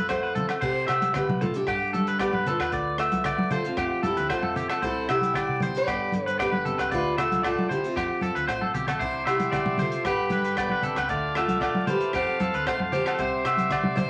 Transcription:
Already playing: F2 F4
0.09 A3 A4 C5, kick, cross-stick, closed hi-hat, low agogo
0.23 B4
0.35 F3 C4 A4, closed hi-hat, high conga, low conga
0.49 muted clean electric guitar stroke, cross-stick, closed hi-hat, low agogo
0.61 C3 G4 C5, kick, crash
0.87 C3 E3 E5, cross-stick, closed hi-hat, low agogo
1.02 closed hi-hat, high conga
1.14 B2 G4 B4, muted clean electric guitar stroke, kick, cross-stick, closed hi-hat, low conga, low agogo
1.28 C3, high conga
1.39 A2 F4 A4, muted clean electric guitar stroke, closed hi-hat, high conga, low conga
1.54 D4 G4, closed hi-hat
1.66 G2 G4, kick, cross-stick, closed hi-hat, low agogo
1.92 D3 G3 A4, closed hi-hat, high conga
2.07 B4, closed hi-hat
2.19 B3 G4 B4 D5, kick, cross-stick, closed hi-hat, low agogo
2.33 G2 B4, high conga
2.45 D4 F4 A4 B4, closed hi-hat, low conga
2.60 D#2 B4, cross-stick, closed hi-hat, low agogo
2.72 D2 D3 D5, kick, closed hi-hat
2.98 A3 E5, cross-stick, closed hi-hat, low agogo
3.12 C2, closed hi-hat, high conga
3.24 D4 D5, kick, cross-stick, closed hi-hat, low conga, low agogo
3.38 high conga
3.50 F4 A4 C5, closed hi-hat, high conga, low conga
3.64 C4 F4, closed hi-hat
3.76 F2 F3 A3 C4 G4, kick, cross-stick, closed hi-hat, low agogo
4.02 F2 F3 G4 A4, closed hi-hat, high conga
4.06 E4
4.17 D2 B4, closed hi-hat
4.29 A3 F4 A4 C5, kick, cross-stick, closed hi-hat, low agogo
4.42 F2 A4, high conga
4.55 C4 G4, closed hi-hat, low conga
4.70 A4, cross-stick, closed hi-hat, low agogo
4.82 C2 C3 E4 A4 C5, kick, closed hi-hat
5.08 C3 E3 E4 G4 E5, cross-stick, closed hi-hat, low agogo
5.21 closed hi-hat, high conga
5.34 G3 D5, kick, cross-stick, closed hi-hat, low conga, low agogo
5.48 C3
5.60 B3 C5, closed hi-hat, high conga, low conga
5.74 D4 B4 D5, closed hi-hat
5.86 G1 G2 D3 B3 D4 G4, kick, cross-stick, closed hi-hat, low agogo
6.12 G2 D3, closed hi-hat, high conga
6.26 B4 C5, closed hi-hat
6.39 B2 G4 B4 D5, kick, cross-stick, closed hi-hat, low agogo
6.51 G1 B4, high conga
6.65 C3 A4, closed hi-hat, low conga
6.78 C2 B4, cross-stick, closed hi-hat, low agogo
6.91 D2 D3 A3 D4 F4 D5, kick, closed hi-hat
6.95 B4
7.17 A3 F4 A4 E5, cross-stick, closed hi-hat, low conga, low agogo
7.31 C2, closed hi-hat, high conga
7.43 D3 F4 A4 D5, kick, cross-stick, closed hi-hat, low agogo
7.58 high conga
7.69 E3 E4 G4 C5, closed hi-hat, low conga
7.84 C4 F4, closed hi-hat
7.96 F2 G4, kick, cross-stick, closed hi-hat, low agogo
8.21 F2 F3 A4, closed hi-hat, high conga
8.35 D2 B4, closed hi-hat
8.47 A1 A3 C5, kick, cross-stick, closed hi-hat, low agogo
8.61 A4, high conga
8.74 B1 C4 G4, closed hi-hat, low conga
8.87 A4, cross-stick, closed hi-hat, low conga, low agogo
8.99 C2 C3 E3 G3 D4 C5 E5 C6 D6, kick, closed hi-hat
9.03 E4
9.26 C3 E3 G4 E5, cross-stick, closed hi-hat, low agogo
9.30 E4
9.39 closed hi-hat, high conga
9.51 G3 D5, kick, cross-stick, closed hi-hat, low conga, low agogo
9.66 C3, high conga
9.78 D4 F4 A4 C5, closed hi-hat, high conga, low conga
9.92 closed hi-hat
10.05 G1 G2 G4 B4 G5 B5, kick, cross-stick, closed hi-hat, low agogo
10.30 G2 D3 B4, closed hi-hat, high conga
10.44 B4, closed hi-hat
10.57 B2 B4 D5, kick, cross-stick, closed hi-hat, low agogo
10.69 G1 B4, high conga
10.82 C3 A4, closed hi-hat, low conga
10.96 C#2 B4, cross-stick, closed hi-hat, low agogo
11.09 D2 D3 A3 D4 F4 D5 F5 A5, kick, closed hi-hat
11.35 A3 F4 A4 E5, cross-stick, closed hi-hat, low agogo
11.48 C2, closed hi-hat, high conga
11.61 D3 D5, kick, cross-stick, closed hi-hat, low conga, low agogo
11.75 high conga
11.87 E3 G4 B4 C5, closed hi-hat, high conga, low conga
12.01 closed hi-hat
12.13 F2 G4 A4 C5 A5 C6, kick, cross-stick, closed hi-hat, low agogo
12.40 F2 F3 A4, closed hi-hat, high conga
12.54 D2 B4, closed hi-hat
12.66 A3 A4 C5, kick, cross-stick, closed hi-hat, low agogo
12.80 F2, muted clean electric guitar stroke, high conga
12.92 C4 G4 C5, closed hi-hat, low conga
13.06 A4, cross-stick, closed hi-hat, low agogo
13.18 C2 C3 C5 E5 D6, kick, closed hi-hat
13.45 C3 E5, cross-stick, closed hi-hat, low agogo
13.57 closed hi-hat, high conga
13.70 G3 D5, kick, cross-stick, closed hi-hat, low conga, low agogo
13.83 C3, high conga
13.96 D4 C5 E5, closed hi-hat, high conga, low conga

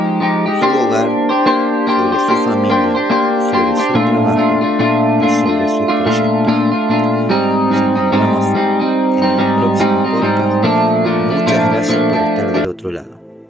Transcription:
Already playing: F3 G#3 D#4 G4
0.20 F3 G#3 D#4 G4
0.46 G#3 D#4 G4
0.61 A#3 D4 G4 C5
1.29 D4 G4 C5
1.46 A#3 D4 G4 C5
1.87 A#3 D4 G4 C5
2.12 D4 G4 C5
2.28 A#3 D4 G4 C5
2.70 A#3 D4 G4 C5
2.95 D4 G4 C5
3.10 A#3 D4 G4 C5
3.52 A#3 D4 G4 C5
3.77 D4 G4 C5
3.94 A#2 A3 D4 F4
4.36 A#2 A3 D4 F4
4.61 A3 D4 F4
4.79 A#2 A3 D4 F4
5.21 A#2 A3 D4 F4
5.46 A3 D4 F4
5.88 A3 D4 F4
6.05 A#2 A3 D4 F4
6.47 A#2 A3 D4 F4
6.71 A3 D4 F4
6.89 A#2 A3 D4 F4
7.29 G#2 G3 C4 D#4
7.71 G#2 G3 C4 D#4
7.95 G3 C4 D#4
8.12 G#2 G3 C4 D#4
8.55 G#2 G3 C4 D#4
8.80 G3 C4 D#4
9.22 G3 C4 D#4
9.38 G#2 G3 C4 D#4
9.80 G#2 G3 C4 D#4
10.04 G3 C4 D#4
10.22 G#2 G3 C4 D#4
10.63 A#2 F3 A3 D4
11.04 A#2 F3 A3 D4
11.30 F3 A3 D4
11.46 A#2 F3 A3 D4
11.71 F3 A3 D4
11.88 A#2 F3 A3 D4
12.13 F3 A3 D4
12.54 F3 A3 D4

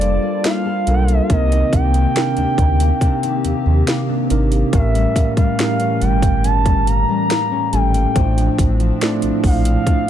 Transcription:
Already playing: F1 G3 A#3 D4 F4 A4 C5 D5 A5
0.01 F4, closed hi-hat
0.23 A#3
0.44 F4 F5, snare, closed hi-hat
0.66 A4
0.87 B1 G3 A#3 D4 F4 A4 A#4, closed hi-hat
0.94 G5
1.03 F5
1.08 F4, closed hi-hat
1.12 D#5
1.22 F5
1.30 C2 C3 A#3 C4 D#4 G4 A#4 D#5, kick, closed hi-hat
1.51 D#3, closed hi-hat
1.73 C2 A#3 G5, kick, closed hi-hat
1.94 D#3, closed hi-hat
2.16 C3 A#3 C4 D4 D#4 A#4, snare, closed hi-hat
2.37 D2 D4, closed hi-hat
2.58 D2, kick, closed hi-hat
2.80 A#3, closed hi-hat
3.01 C3 D4, kick, closed hi-hat
3.23 D#3, closed hi-hat
3.44 D#2 A#3, closed hi-hat
3.66 D#2 D#3
3.87 A#3, snare, closed hi-hat
4.09 D4
4.30 G#1 C3 D#3 C4 D4 D#4 A#4, closed hi-hat
4.51 A#3, closed hi-hat
4.73 A1 A2 E3 G3 A3 C#4 G4 A#4 E5, kick, closed hi-hat
4.94 G3, closed hi-hat
5.16 A#3, kick, closed hi-hat
5.37 G3 F5, kick, closed hi-hat
5.59 A2 A3 A#3 C#4 G4 A#4, snare, closed hi-hat
5.80 C#4, closed hi-hat
6.01 G1 G3 G5, closed hi-hat
6.22 A#3, kick, closed hi-hat
6.44 C#4 A5, closed hi-hat
6.66 G3, kick, closed hi-hat
6.87 A#3 A#5, closed hi-hat
7.09 G3
7.30 A#3, snare, closed hi-hat
7.52 C#4
7.73 G#1 A2 G3 A3 C#4 G4 A4 G5, closed hi-hat
7.94 A#3, closed hi-hat
8.16 A1 A2 F3 A3 C4 D4 F4 C5, kick, closed hi-hat
8.37 F3, closed hi-hat
8.58 A1 C4, kick, closed hi-hat
8.80 F3, closed hi-hat
9.01 A2 A3 C4 D4 E4 D5, snare, closed hi-hat
9.09 F4
9.22 A#1 D4, closed hi-hat
9.44 A#1 F3 F5, kick, open hi-hat
9.65 C4, closed hi-hat
9.87 A2 D4, kick, closed hi-hat

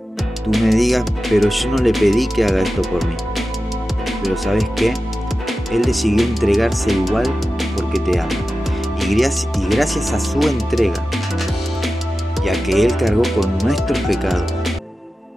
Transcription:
0.17 A1 A3 C4 F#4 A4 B4 F#5 B5, kick, closed hi-hat
0.36 closed hi-hat
0.45 A1
0.54 snare, closed hi-hat
0.72 closed hi-hat
0.89 closed hi-hat
1.07 kick, closed hi-hat
1.15 A3 C4 F#4 B4
1.25 E1, snare, closed hi-hat
1.42 A3 C4 F#4 B4, closed hi-hat
1.58 A1 A3 C4 F#4 B4, closed hi-hat
1.78 kick, closed hi-hat
1.86 A1
1.95 snare, closed hi-hat
2.13 closed hi-hat
2.31 closed hi-hat
2.48 E1, kick, closed hi-hat
2.56 A3 C4 F#4 B4
2.66 snare, closed hi-hat
2.75 kick
2.83 A3 C4 F#4 B4, closed hi-hat
3.00 A1 A3 C4 F#4 B4, kick, closed hi-hat
3.19 closed hi-hat
3.28 A1
3.37 snare, closed hi-hat
3.54 closed hi-hat
3.72 closed hi-hat
3.89 kick, closed hi-hat
3.98 A3 C4 F#4 B4
4.07 E1, snare, closed hi-hat
4.24 A3 C4 F#4 B4, closed hi-hat
4.41 A1 A3 C4 F#4 B4, closed hi-hat
4.60 kick, closed hi-hat
4.69 A1
4.78 snare, closed hi-hat
4.95 closed hi-hat
5.13 closed hi-hat
5.31 kick, closed hi-hat
5.39 A3 C4 F#4 B4
5.48 snare, closed hi-hat
5.57 kick
5.65 E1 A3 C4 F#4 B4, closed hi-hat
5.82 D2 G3 D4 E4 C5 E5 A5 D6, kick, closed hi-hat
6.01 closed hi-hat
6.10 D2
6.19 snare, closed hi-hat
6.37 closed hi-hat
6.54 closed hi-hat
6.72 kick, closed hi-hat
6.80 G3 D4 E4 C5
6.89 A1, snare, closed hi-hat
7.07 G3 D4 E4 C5, closed hi-hat
7.23 D2 G3 D4 E4 C5, closed hi-hat
7.42 kick, closed hi-hat
7.51 D2
7.60 snare, closed hi-hat
7.78 closed hi-hat
7.96 closed hi-hat
8.13 A1, kick, closed hi-hat
8.21 G3 D4 E4 C5
8.31 snare, closed hi-hat
8.40 kick
8.48 G3 D4 E4 C5, closed hi-hat
8.64 D2 G3 D4 E4 C5, kick, closed hi-hat
8.84 closed hi-hat
8.92 D2
9.01 snare, closed hi-hat
9.19 closed hi-hat
9.37 closed hi-hat
9.54 kick, closed hi-hat
9.62 G3 D4 E4 C5
9.72 A1, snare, closed hi-hat
9.89 G3 D4 E4 C5, closed hi-hat
10.05 D2 G3 D4 E4 C5, closed hi-hat
10.25 closed hi-hat
10.34 D2
10.42 snare, closed hi-hat
10.60 closed hi-hat
10.78 closed hi-hat
10.95 D2, closed hi-hat
11.13 G2, snare, closed hi-hat
11.22 clap
11.30 E2 F#3 D4 E4 B4 D5 E5 E6, closed hi-hat
11.39 clap
11.46 E2 D4 E4 F#4 G4, kick, closed hi-hat, crash
11.66 closed hi-hat
11.75 E2
11.84 snare, closed hi-hat
12.01 closed hi-hat
12.19 closed hi-hat
12.37 B4, kick, closed hi-hat
12.45 F#3 D4 E4 G4
12.54 B1, snare, closed hi-hat
12.71 F#3 D4 E4 G4 D5, closed hi-hat
12.88 E2 D4 E4 F#4 G4, closed hi-hat
13.07 kick, closed hi-hat
13.16 E2
13.25 B4, snare, closed hi-hat
13.42 closed hi-hat
13.60 closed hi-hat
13.69 D5
13.78 B1 E5, kick, closed hi-hat
13.86 F#3 D4 E4 G4
13.95 snare, closed hi-hat
14.04 G5, kick
14.12 F#3 D4 E4 G4, closed hi-hat
14.29 E2 D4 E4 F#4 G4, kick, closed hi-hat
14.48 closed hi-hat
14.57 E2
14.66 snare, closed hi-hat

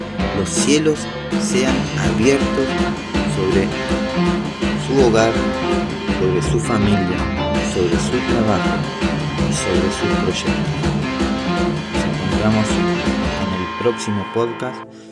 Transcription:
0.01 G1
0.18 G1 G2 D3 G3, kick, crash
0.36 E2
0.55 G1, snare, clap, crash
0.75 G1
0.92 G1, crash
1.12 D2
1.28 G1, snare, clap, crash
1.46 G1, snare
1.67 D2 D3 D4, kick, snare, crash
1.74 D2 D3
1.85 D2 D3, ride
1.93 D2 D3
2.03 D2 D3, kick, snare, clap, ride
2.21 C2 C3 C4, ride
2.40 kick, snare, ride
2.60 ride
2.68 F2 F3 F4
2.78 kick, snare, clap, ride
2.85 D2 D3
2.95 muted fingered electric bass stroke, muted distorted electric guitar stroke, ride
3.14 D2 D3 D4, kick, snare, ride
3.23 D2 D3
3.32 D2 D3, ride
3.42 D2 D3
3.51 D2 D3, kick, snare, clap, ride
3.70 C2 C3 C4, ride
3.89 kick, snare, ride
4.09 ride
4.16 F2 F3 F4
4.25 kick, snare, clap, ride
4.33 D2 D3
4.43 muted fingered electric bass stroke, muted distorted electric guitar stroke, ride
4.62 D2 D3 D4, kick, snare, ride
4.72 D2 D3
4.81 D2 D3, ride
4.90 D2 D3
4.98 D2 D3, kick, snare, clap, ride
5.17 C2 C3 C4, ride
5.34 kick, snare, ride
5.53 ride
5.62 F2 F3 F4
5.71 kick, snare, clap, ride
5.80 D2 D3
5.90 muted distorted electric guitar stroke, ride
6.07 D2 D3 D4, kick, snare
6.18 D2 D3
6.26 D2 D3
6.36 D2 D3
6.43 D2 D3, kick, clap, high tom
6.63 C2 C3 C4, high tom
6.81 G2 G3 G4, kick, mid tom
6.91 F2 F3 F4
7.00 clap
7.08 D2 D3 D4
7.17 C2 C3 C4, kick, clap, floor tom
7.37 D3 D4 D5, floor tom
7.54 D2 D3 D4, kick, snare, crash
7.63 D2 D3
7.72 D2 D3, ride
7.82 D2 D3
7.92 D2 D3, kick, snare, ride
8.10 C2 C3 C4, ride
8.28 kick, snare, ride
8.47 ride
8.54 F2 F3 F4
8.64 kick, snare, ride
8.74 D2 D3
8.83 muted distorted electric guitar stroke, muted fingered electric bass stroke, ride
9.00 D2 D3 D4, kick, snare, ride
9.12 D2 D3
9.20 D2 D3, ride
9.29 D2 D3
9.38 D2 D3, kick, snare, ride
9.56 C2 C3 C4, ride
9.74 kick, snare, ride
9.92 ride
10.00 F2 F3 F4
10.10 kick, snare, ride
10.18 D2 D3
10.27 muted fingered electric bass stroke, muted distorted electric guitar stroke, ride
10.45 D2 D3 D4, kick, snare, ride
10.54 D2 D3
10.63 D2 D3, ride
10.73 D2 D3
10.82 D2 D3, kick, snare, clap, ride
11.01 C2 C3 C4, ride
11.19 kick, snare, ride
11.38 ride
11.47 F2 F3 F4
11.57 kick, snare, clap, ride
11.65 D2 D3
11.74 muted fingered electric bass stroke, muted distorted electric guitar stroke, ride
11.93 D2 D3 D4, kick, snare, ride
12.03 D2 D3
12.12 D2 D3, ride
12.21 D2 D3
12.30 D3, kick, snare, clap, ride
12.49 C2 C3 C4, ride
12.67 G2 G3 G4, kick, snare, ride
12.76 F2 F3 F4
12.88 ride
12.94 D2 D3 D4
13.03 C2 C3 C4, kick, snare, clap, ride
13.23 D2 D3 A3 D4, kick, clap, crash

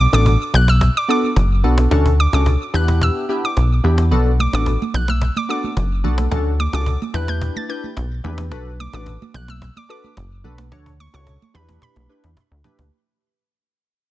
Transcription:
0.00 D6
0.13 A1 B3 D4 F#4 A4 D6, cajon slap
0.26 cajon bass
0.41 cajon slap
0.54 B1 F#6, cajon slap
0.68 E6, cajon slap
0.81 cajon bass
0.95 D6, cajon slap
1.08 B3 D4 F#4 A4 D6
1.23 cajon slap
1.36 F#1, cajon bass, cajon slap
1.51 cajon slap
1.64 B1 B3 D4 F#4 A4, cajon slap
1.78 cajon slap
1.91 D2 C#4 D4 F#4 A4, cajon bass
2.06 cajon bass
2.19 D6, cajon slap
2.33 C#2 C#4 D4 F#4 A4 D6, cajon slap
2.46 cajon bass
2.61 cajon slap
2.74 E2 B3 D4 E4 G4 F#6, cajon slap
2.88 cajon bass, cajon slap
3.01 E6, cajon bass
3.15 cajon slap
3.29 B3 D4 E4 G4, cajon slap
3.43 D6, cajon slap
3.57 B1, cajon bass, cajon slap
3.71 cajon slap
3.84 E2 B3 D4 E4 G4, cajon slap
3.98 cajon slap
4.11 B1 B3 D4 F#4 A4, cajon slap, low conga
4.26 cajon slap
4.40 D6, high conga
4.53 A1 B3 D4 F#4 A4 D6, cajon slap
4.66 cajon bass
4.81 cajon slap, high conga
4.94 B1 F#6, cajon slap, low conga
5.08 E6, cajon slap, high conga
5.22 cajon bass
5.35 D6, cajon slap, high conga
5.49 B3 D4 F#4 A4 D6
5.64 cajon slap, high conga
5.77 F#1, cajon bass, cajon slap
5.91 cajon slap
6.04 B1 B3 D4 F#4 A4, high conga, low conga
6.18 cajon slap, high conga
6.31 D2 C#4 D4 F#4 A4, cajon bass, low conga
6.46 cajon slap
6.59 D6, cajon slap, high conga
6.73 C#2 C#4 D4 F#4 A4 D6, cajon slap
6.86 cajon bass
7.01 cajon slap, high conga
7.14 E2 D4 E4 G4 B4 F#6, cajon slap, low conga
7.28 G6, cajon slap, high conga
7.41 cajon bass
7.55 A6, cajon slap, high conga
7.69 D4 E4 G4 B4 G6
7.83 cajon slap, high conga
7.97 B1, cajon bass, cajon slap
8.11 cajon slap
8.24 E2 D4 E4 G4 B4, cajon slap, high conga, low conga
8.38 cajon slap, high conga
8.51 B1 D4 F#4 A4 B4, cajon bass, low conga
8.66 cajon slap
8.79 D6, cajon slap, high conga
8.93 A1 D4 F#4 A4 B4 D6, cajon slap
9.06 cajon bass
9.21 cajon slap, high conga
9.34 B1 F#6, cajon slap, low conga
9.48 E6, cajon slap, high conga
9.62 cajon bass
9.76 D6, cajon slap, high conga
9.89 D4 F#4 A4 B4 D6
10.04 cajon slap, high conga
10.17 F#1, cajon bass, cajon slap
10.31 cajon slap
10.44 B1 D4 F#4 A4 B4, high conga, low conga
10.58 cajon slap, high conga
10.72 D2 D4 F#4 A4 C#5, cajon bass, low conga
10.86 cajon bass
11.00 C#6, high conga
11.13 C#2 D4 F#4 A4 C#5 C#6, cajon slap
11.27 cajon bass
11.41 cajon slap, high conga
11.54 E2 D4 E4 G4 B4 B5, cajon slap, low conga
11.69 cajon bass, cajon slap, high conga
11.82 B5, cajon bass, cajon slap
11.96 B1, cajon slap, high conga
12.09 D4 E4 G4 B4
12.24 E2, cajon slap, high conga
12.37 cajon bass
12.51 D2
12.64 D4 E4 G4 B4, cajon bass, high conga, low conga
12.79 D2, cajon bass, high conga

